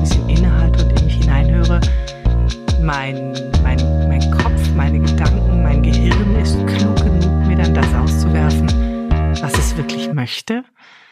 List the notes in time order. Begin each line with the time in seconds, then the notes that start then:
Already playing: C#3 A#3 F4 C#5
0.11 A#1, kick, shaker
0.36 shaker
0.78 shaker
0.97 kick, shaker
1.22 shaker
1.64 shaker
1.82 kick, shaker
2.07 shaker
2.25 A#1
2.50 shaker
2.68 kick, shaker
2.93 shaker
3.36 shaker
3.54 D#2 D#3, kick, shaker
3.78 shaker
4.21 shaker
4.39 kick, cross-stick, shaker
4.44 G4
4.64 shaker
5.07 shaker
5.25 A#1, kick, shaker
5.93 shaker
6.11 kick, cross-stick, shaker
6.35 D#2
6.53 G2
6.79 shaker
6.97 D#2, kick, shaker
7.21 shaker
7.64 shaker
7.83 kick, cross-stick, shaker
8.07 shaker
8.50 shaker
8.68 kick, shaker
9.11 D#2
9.36 shaker
9.54 kick, cross-stick, shaker